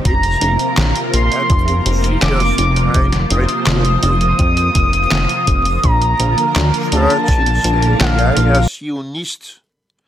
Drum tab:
HH |xxxxxxxxxxxxxxxx|xxxxxxxxxxxxxxxx|xxxxxxxxxxxxxxxx|
CP |----x-------x---|----x-------x---|----x-------x---|
SD |----o-------o---|-o--o-------o---|----o-------o---|
BD |o-------o-------|o-------o-o---o-|o-------o-------|